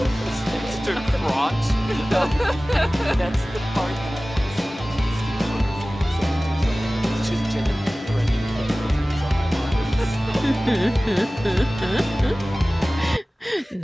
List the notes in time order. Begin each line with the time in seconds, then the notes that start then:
Already playing: A3
0.05 A1 A2, kick, crash
0.26 E5 G5, ride
0.46 E5 G5, snare, ride
0.67 E5 G5, ride
0.87 E5 A5, ride
1.07 G1 G2 E5 A5, kick, ride
1.28 E5 A5, muted overdriven electric guitar stroke, muted fingered electric bass stroke, muted distorted electric guitar stroke, snare, ride
1.49 A1 A2 G5 C6, ride
1.69 A1 A2 G5 C6, kick, ride
1.90 G5 C6, ride
2.11 A5, snare, ride
2.31 D2 D3, kick, ride
2.53 ride
2.72 E2 E3, kick, ride
2.92 C2 C3, snare, ride
3.13 A1 A2, kick, ride
3.34 A1 A2, kick, ride
3.55 E5 G5, ride
3.75 E5 G5, snare, ride
3.96 E5 G5, ride
4.16 E5 A5, ride
4.37 G1 G2 E5 A5, kick, ride
4.57 E5 A5, muted overdriven electric guitar stroke, muted fingered electric bass stroke, muted distorted electric guitar stroke, snare, ride
4.78 A1 A2 G5 C6, ride
4.89 snare
4.98 A1 A2 G5 C6, kick, ride
5.19 G5 C6, ride
5.39 A5, snare, ride
5.60 G1 G2, kick, ride
5.81 ride
6.01 E2 E3 G5, kick, ride
6.21 D#2 D#3, snare, ride
6.42 ride
6.62 A1 A2 C5, kick, crash
6.83 A4, ride
7.03 C5, snare, ride
7.24 E5, ride
7.45 E5, ride
7.65 G1 G2, kick, ride
7.86 muted overdriven electric guitar stroke, muted distorted electric guitar stroke, muted fingered electric bass stroke, snare, ride
8.07 A1 A2, ride
8.18 snare
8.27 A1 A2, kick, ride
8.48 ride
8.69 snare, ride
8.89 D2 D3, kick, ride
9.10 G5, ride
9.30 E2 E3, kick, ride
9.51 C2 C3 E5, snare, ride
9.72 A1 A2 G5, kick, ride
9.84 snare
9.93 A1 A2, kick, ride
10.14 A5, ride
10.34 snare, ride
10.54 G5, ride
10.75 A5, ride
10.95 G1 G2 A5, kick, ride
11.16 muted distorted electric guitar stroke, muted overdriven electric guitar stroke, muted fingered electric bass stroke, snare, ride
11.37 A1 A2, ride
11.48 snare
11.57 A1 A2, kick, ride
11.78 ride
11.98 snare, ride
12.19 G1 G2, kick, ride
12.40 ride
12.56 C6
12.60 E2 E3, kick, ride
12.70 A5
12.81 D#2 D#3 C6, snare, ride
12.99 A5
13.03 snare
13.13 floor tom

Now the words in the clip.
it's extra crunch. Um, that's the part that I want Steve to steal from this episode and do something with. Is just Jenna threatening to put rosaries on my whoppers. nice. And